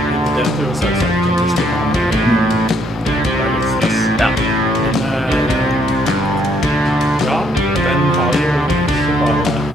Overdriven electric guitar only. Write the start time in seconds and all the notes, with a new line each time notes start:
Already playing: D3
0.46 D3
0.82 G3
1.01 F3
1.57 D3
1.95 F3
2.12 A2
2.69 A2
3.06 D3
3.25 C3
3.81 A2
4.18 C3
4.36 A2
4.93 A2
5.30 D3
5.48 C3
6.06 G2
6.63 D3
7.20 D3
7.56 G3
7.75 F3
8.32 D3
8.69 F3
8.88 D3
9.45 D3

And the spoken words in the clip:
jeg vurderte jo selvsagt om jeg skulle ta den med meg, men det ble litt stress. Ja. Men eh, ja, den har jo ikke bare